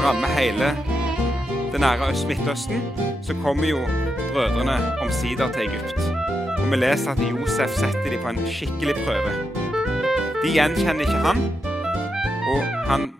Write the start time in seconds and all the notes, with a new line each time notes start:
Already playing: D2 F4 C5
0.26 D#2 C3 F3 C4 D#4 A4
0.56 C2 C3 F3 C4 D#4 A4
0.75 D4
0.85 C#2 C#3 F3 A#3 E4 F4 G4
1.16 C2 C#3 F3 A#3 F4 G4
1.47 A#1 C#3 F3 A#3 F4 G4
1.77 C#2 C#3 F3 A#3 E4 F4 G4
1.95 F4
2.06 F2 C3 F3 D4 G4
2.10 A#3 F4
2.36 A#2 C3 F3 A#3 C4 F4 G4
2.67 A2 C3 F3 A#3 F4 G4
2.95 G2 C3 F3 A#3
2.99 F4 G4
3.26 F2 F3 C4 E4 A4
3.55 E2 F3 C4 E4 A4
3.74 A#4
3.86 C2 F3 C4 E4 A4
4.06 A#4
4.16 B1 F3 C4 E4 A4 C5
4.35 C#5
4.45 A#1 D3 F3 A#3 D4 A4 D5
4.59 C5
4.68 D5
4.75 D2 D3 F3 A#3 D4 A4 E5
4.96 D5
5.05 C2 D3 F3 A#3 D4 C5
5.10 A4
5.24 F4
5.35 A#1 D3 F3 A#3 D4 A4
5.53 C5, muted upright bass stroke
5.66 D2 D3 F3 B3 D4 G4 B4
5.83 C5
5.96 E2 D3 F3 B3 D4 G4 D5
6.14 E5
6.27 F2 D3 F3 B3 D4 G4 F5
6.47 E5
6.57 G2 D3 F3 B3 D4 G4 D5
6.76 C5
6.86 C3 G3 A#3 E4 G4 A#4
7.06 D4
7.17 A#2 C3 G3 A#3 E4 G4
7.36 A#4
7.46 A2 C3 G3 A#3 E4 G4 A4
7.64 C5
7.76 G2 C3 G3 A#3 E4 G4 D5
7.94 C5
8.05 F2 F3 C4 E4 A4
8.35 E2 F3 C4 E4 A4
8.65 D2 F3 C4 E4 A4
8.85 D5
8.94 C2 F3 C4 E4 A4 C#5
9.14 C5
9.24 G1 D3 F3 B3 D4 G4 B4
9.44 D4
9.54 A1 D3 F3 B3 D4 F4 G4
9.73 A4
9.85 B1 D3 F3 B3 D4 G4 B4
10.03 C5
10.15 D2 D3 F3 B3 D4 G4 B4
10.34 A4
10.45 C2 C3 G3 A#3 E4 G4 A#4
10.65 B4
10.75 A#1 C3 G3 A#3 E4 G4 C5
10.93 muted upright bass stroke
10.97 D5
11.04 D2 C3 G3 A#3 E4 G4 E5
11.24 A#4
11.34 E2 C3 G3 A#3 E4 G4
11.63 F2 F3 C4 D4 A4 D5
11.84 E5
11.94 G2 F3 C4 D4 A4 F5
12.13 G5
12.24 A2 F3 C4 D4 A4 A5
12.42 A#5
12.53 A#2 F3 C4 D4 A4 A5
12.62 G5
12.74 E5
12.83 C2 C3 G3 A#3 E4 G4 D5
13.01 muted upright bass stroke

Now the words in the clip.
rammer hele det nære Midtøsten, så kommer jo brødrene omsider til Egypt. Og Vi leser at Josef setter dem på en skikkelig prøve. De gjenkjenner ikke han, og han